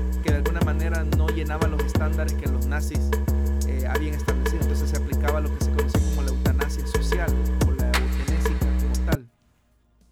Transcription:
Already playing: 808-style bass B1
0.12 shaker
0.28 808-style bass B1, kick, closed hi-hat, shaker
0.46 cross-stick, shaker
0.61 808-style bass C#2, kick, shaker
0.79 shaker
0.95 closed hi-hat, shaker
1.13 kick, shaker
1.28 cross-stick, shaker
1.46 shaker
1.62 808-style bass B1, kick, cross-stick, closed hi-hat, shaker
1.79 cross-stick, shaker
1.95 808-style bass C#2, kick, shaker
2.13 shaker
2.28 closed hi-hat, shaker
2.46 808-style bass C#2, shaker
2.62 shaker
2.80 shaker
2.95 808-style bass C#2, closed hi-hat, shaker
3.13 cross-stick, shaker
3.28 808-style bass C#2, shaker
3.46 shaker
3.61 closed hi-hat, shaker
3.79 shaker
3.95 cross-stick, shaker
4.13 shaker
4.28 808-style bass B1, cross-stick, closed hi-hat, shaker
4.46 cross-stick, shaker
4.61 808-style bass C#2, shaker
4.79 shaker
4.95 closed hi-hat, shaker
5.12 808-style bass C#2, shaker
5.28 cross-stick, shaker
5.46 shaker
5.61 808-style bass C#2, closed hi-hat, shaker
5.79 cross-stick, shaker
5.95 808-style bass B1, kick, crash, shaker
6.12 shaker
6.28 closed hi-hat, shaker
6.46 kick, shaker
6.61 cross-stick, shaker
6.79 shaker
6.94 808-style bass A1, cross-stick, closed hi-hat, shaker
7.12 cross-stick, shaker
7.28 808-style bass B1, shaker
7.45 shaker
7.61 kick, closed hi-hat, shaker
7.79 808-style bass B1, shaker
7.94 clap, shaker
8.12 shaker
8.28 808-style bass B1, closed hi-hat, shaker
8.45 cross-stick, shaker
8.61 808-style bass B1, shaker
8.79 shaker
8.95 closed hi-hat, shaker

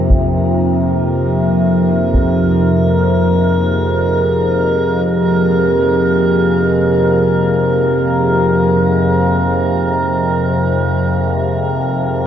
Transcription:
Already playing: synth drone F2 C3, ambient pad F3 A#3 D#4 A#4 C5
0.10 synth drone A#4, taiko
0.53 ambient pad G#4
2.13 taiko

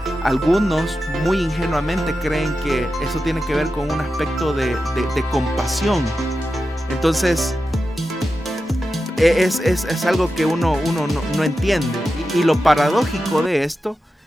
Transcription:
Already playing: synth texture E6
0.06 detuned saw bass F1, supersaw synth F3 E4 F4 A4 C5, string section F3 C4 A4, synth bell E6, shaker
0.30 synth bell E6, shaker
0.42 supersaw synth F3 E4 F4 A4 C5
0.54 synth bell F6, shaker
0.78 supersaw synth F3 E4 F4 A4 C5, synth bell A6, shaker
1.01 synth bell A6, shaker
1.14 supersaw synth F3 E4 F4 A4 C5
1.25 synth bell F6, shaker
1.49 shaker
1.62 supersaw synth F3 E4 F4 A4 C5
1.73 shaker
1.87 snare
1.97 supersaw synth F3 E4 F4 A4 C5, synth bell F6, shaker
2.21 shaker
2.34 supersaw synth F3 E4 F4 A4 C5
2.45 synth bell F6, shaker
2.58 closed hi-hat
2.69 supersaw synth F3 E4 F4 A4 C5, synth bell E6, shaker
2.94 synth bell C6, shaker
3.06 supersaw synth F3 E4 F4 A4 C5, closed hi-hat
3.17 shaker
3.42 synth bell C6, shaker
3.54 supersaw synth F3 E4 F4 A4 C5
3.65 shaker
3.89 detuned saw bass C2, string section C3 E4 G4, supersaw synth C3 C4 E4 G4 C5, synth bell D6, shaker
4.14 synth bell D6, shaker
4.26 supersaw synth C3 C4 E4 G4 C5
4.38 synth bell E6, shaker
4.62 supersaw synth C3 C4 E4 G4 A4, synth bell G6, shaker
4.74 synth bell E6
4.85 synth bell D6, shaker
4.98 supersaw synth C3 C4 E4 G4 C5
5.09 synth bell C6, shaker
5.33 synth bell A5, shaker
5.46 supersaw synth C3 C4 E4 G4 C5
5.57 synth bell G5, snare, shaker
5.64 snare, shaker
5.70 snare, shaker
5.76 snare, shaker
5.82 supersaw synth C3 C4 E4 G4 C5, snare, shaker
5.94 snare, shaker
6.06 snare, shaker
6.18 supersaw synth C3 C4 E4 G4 C5, snare, shaker
6.30 shaker
6.41 closed hi-hat
6.54 supersaw synth C3 C4 E4 G4 A4, shaker
6.78 shaker
6.90 supersaw synth C3 C4 E4 G4 C5, closed hi-hat
7.02 shaker
7.14 supersaw synth C3 C4 E4 G4 C5
7.25 snare, shaker
7.38 supersaw synth C3 C4 E4 G4 D5
7.50 shaker
7.74 string section A3 C4 E4, supersaw synth A3 E4 A4 C5 E5, synth pluck A3, kick, closed hi-hat, riser, shaker
7.86 detuned saw bass A1
7.97 detuned saw bass A1, synth pluck E3, open hi-hat, shaker
8.10 detuned saw bass A1, supersaw synth A3 E4 A4 C5 E5, closed hi-hat
8.21 synth pluck A4, kick, snare, closed hi-hat, shaker
8.34 detuned saw bass A1
8.46 detuned saw bass A2, supersaw synth A3 E4 A4 C5 D5, open hi-hat, shaker
8.58 detuned saw bass A1, cross-stick, closed hi-hat
8.69 synth pluck C4, kick, closed hi-hat, shaker
8.82 supersaw synth A3 E4 A4 C5 E5, cross-stick
8.94 detuned saw bass A1, synth pluck E3, open hi-hat, shaker
9.06 detuned saw bass A1, closed hi-hat
9.17 synth pluck A4, kick, snare, closed hi-hat, shaker
9.30 synth pluck G3, supersaw synth A3 E4 A4 C5 E5
9.42 synth pluck G3, open hi-hat, shaker
9.54 synth pluck C4, closed hi-hat
9.66 supersaw synth A3 E4 A4 C5 E5, synth pluck A3, kick, closed hi-hat, shaker
9.90 synth pluck E3, open hi-hat, shaker
10.02 supersaw synth A3 E4 A4 C5 E5, snare, closed hi-hat
10.13 synth pluck A4, kick, snare, closed hi-hat, shaker
10.26 closed hi-hat
10.38 detuned saw bass A2, supersaw synth A3 E4 A4 C5 D5, open hi-hat, shaker
10.50 detuned saw bass A1, cross-stick, closed hi-hat
10.61 synth pluck C4, kick, closed hi-hat, shaker
10.74 supersaw synth A3 E4 A4 C5 E5, cross-stick, closed hi-hat
10.86 synth pluck E3, snare, open hi-hat, shaker
10.98 detuned saw bass A1, closed hi-hat
11.09 synth pluck A4, kick, snare, closed hi-hat, shaker
11.22 synth pluck G3, supersaw synth A3 E4 A4 C5 E5
11.33 detuned saw bass A1, synth pluck G3, open hi-hat, shaker
11.46 synth pluck C4, closed hi-hat
11.57 string section G3 D4 B4, supersaw synth G3 E4 G4 B4 D5, synth pluck A3, kick, closed hi-hat, shaker
11.82 synth pluck E3, open hi-hat, shaker
11.94 supersaw synth G3 E4 G4 B4 D5, closed hi-hat
12.06 synth pluck A4, kick, snare, closed hi-hat, shaker
12.30 detuned saw bass G2, supersaw synth G3 E4 G4 B4 D5, open hi-hat, shaker
12.42 detuned saw bass G1, cross-stick, closed hi-hat
12.54 synth pluck B3, kick, closed hi-hat, shaker
12.66 supersaw synth G3 E4 G4 B4 D5, cross-stick
12.77 synth pluck E3, open hi-hat, shaker
12.90 detuned saw bass G1, closed hi-hat
13.02 synth pluck A4, kick, snare, closed hi-hat, shaker
13.14 supersaw synth G3 E4 G4 B4 D5, synth pluck G3
13.26 synth pluck G3, open hi-hat, shaker
13.38 detuned saw bass G1, synth pluck B3, closed hi-hat

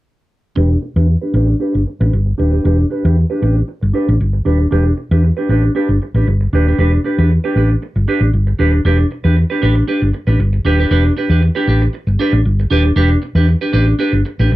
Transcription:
0.56 fingered electric bass E1, clean electric guitar D4 G4 B4
0.70 muted clean electric guitar stroke
0.82 muted clean electric guitar stroke
0.96 fingered electric bass E2, clean electric guitar D4 G4 B4
1.08 muted clean electric guitar stroke
1.22 clean electric guitar D4 G4 B4
1.34 fingered electric bass A1, clean electric guitar D4 G4 B4
1.47 muted clean electric guitar stroke
1.60 clean electric guitar D4 G4 B4
1.74 fingered electric bass G1, muted clean electric guitar stroke
1.86 muted clean electric guitar stroke
2.00 fingered electric bass A1, clean electric guitar D4 G4 B4
2.13 fingered electric bass G1, muted clean electric guitar stroke
2.26 muted clean electric guitar stroke
2.38 fingered electric bass D#1, clean electric guitar D4 G4 B4
2.52 clean electric guitar D4 G4 B4
2.64 fingered electric bass E1, clean electric guitar D4 G4 B4
2.78 muted clean electric guitar stroke
2.90 clean electric guitar D4 G4 B4
3.05 fingered electric bass E2, clean electric guitar D4 G4 B4
3.17 muted clean electric guitar stroke
3.30 clean electric guitar D4 G4 B4
3.42 fingered electric bass A1, clean electric guitar D4 G4 B4
3.56 muted clean electric guitar stroke
3.68 muted clean electric guitar stroke
3.81 fingered electric bass G1, muted clean electric guitar stroke
3.94 clean electric guitar D4 G4 B4
4.08 fingered electric bass A1, muted clean electric guitar stroke
4.20 fingered electric bass G1
4.33 muted clean electric guitar stroke
4.45 fingered electric bass D#1, clean electric guitar D4 G4 B4
4.59 muted clean electric guitar stroke
4.71 fingered electric bass E1, clean electric guitar D4 G4 B4
4.85 muted clean electric guitar stroke
4.97 muted clean electric guitar stroke
5.11 fingered electric bass E2, clean electric guitar D4 G4 B4
5.24 muted clean electric guitar stroke
5.37 clean electric guitar D4 G4 B4
5.49 fingered electric bass A1, clean electric guitar D4 G4 B4
5.63 muted clean electric guitar stroke
5.75 clean electric guitar D4 G4 B4
5.89 fingered electric bass G1, muted clean electric guitar stroke
6.02 muted clean electric guitar stroke
6.14 fingered electric bass A1, clean electric guitar D4 G4 B4
6.27 fingered electric bass G1, muted clean electric guitar stroke
6.41 muted clean electric guitar stroke
6.53 fingered electric bass D#1, clean electric guitar D4 G4 B4
6.67 clean electric guitar D4 G4 B4
6.78 fingered electric bass E1, clean electric guitar D4 G4 B4
6.93 muted clean electric guitar stroke
7.04 clean electric guitar D4 G4 B4
7.18 fingered electric bass E2, clean electric guitar D4 G4 B4
7.31 muted clean electric guitar stroke
7.44 clean electric guitar D4 G4 B4
7.56 fingered electric bass A1, clean electric guitar D4 G4 B4
7.70 muted clean electric guitar stroke
7.82 muted clean electric guitar stroke
7.96 fingered electric bass G1, muted clean electric guitar stroke
8.08 clean electric guitar D4 G4 B4
8.21 fingered electric bass A1, muted clean electric guitar stroke
8.33 fingered electric bass G1
8.47 muted clean electric guitar stroke
8.59 fingered electric bass D#1, clean electric guitar D4 G4 B4
8.73 muted clean electric guitar stroke
8.85 fingered electric bass E1, clean electric guitar D4 G4 B4
8.98 muted clean electric guitar stroke
9.11 muted clean electric guitar stroke
9.24 fingered electric bass E2, clean electric guitar D4 G4 B4
9.37 muted clean electric guitar stroke
9.50 clean electric guitar D4 G4 B4
9.62 fingered electric bass A1, clean electric guitar D4 G4 B4
9.76 muted clean electric guitar stroke
9.88 clean electric guitar D4 G4 B4
10.02 fingered electric bass G1, muted clean electric guitar stroke
10.13 muted clean electric guitar stroke
10.27 fingered electric bass A1, clean electric guitar D4 G4 B4
10.39 fingered electric bass G1, muted clean electric guitar stroke
10.53 muted clean electric guitar stroke
10.65 fingered electric bass D#1, clean electric guitar D4 G4 B4
10.80 clean electric guitar D4 G4 B4
10.91 fingered electric bass E1, clean electric guitar D4 G4 B4
11.05 muted clean electric guitar stroke
11.17 clean electric guitar D4 G4 B4
11.30 fingered electric bass E2, clean electric guitar D4 G4 B4
11.42 muted clean electric guitar stroke
11.55 clean electric guitar D4 G4 B4
11.68 fingered electric bass A1, clean electric guitar D4 G4 B4
11.82 muted clean electric guitar stroke
11.93 muted clean electric guitar stroke
12.07 fingered electric bass G1, muted clean electric guitar stroke
12.19 clean electric guitar D4 G4 B4
12.33 fingered electric bass A1, muted clean electric guitar stroke
12.45 fingered electric bass G1
12.60 muted clean electric guitar stroke
12.71 fingered electric bass D#1, clean electric guitar D4 G4 B4
12.84 muted clean electric guitar stroke
12.96 fingered electric bass E1, clean electric guitar D4 G4 B4
13.10 muted clean electric guitar stroke
13.22 muted clean electric guitar stroke
13.35 fingered electric bass E2, clean electric guitar D4 G4 B4
13.61 clean electric guitar D4 G4 B4
13.73 fingered electric bass A1, clean electric guitar D4 G4 B4
13.87 muted clean electric guitar stroke
13.99 clean electric guitar D4 G4 B4
14.13 fingered electric bass G1, muted clean electric guitar stroke
14.26 muted clean electric guitar stroke
14.39 fingered electric bass A1, clean electric guitar D4 G4 B4
14.51 fingered electric bass G1, muted clean electric guitar stroke

